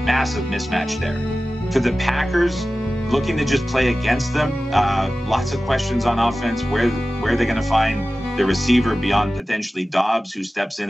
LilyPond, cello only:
\new Staff \with { instrumentName = "Cello" } { \time 6/8 \key b \minor \tempo 4. = 64 b4 a8 a4 fis8~ | fis4 a4. b8~ | b4 cis'8 b4 g8~ | g4 b4. cis'8~ |
cis'4 b8 b4 g8 | }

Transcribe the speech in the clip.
Massive mismatch there. For the Packers, looking to just play against them. Uh, lots of questions on offense. Where where are they going to find the receiver beyond potentially Doubs, who steps in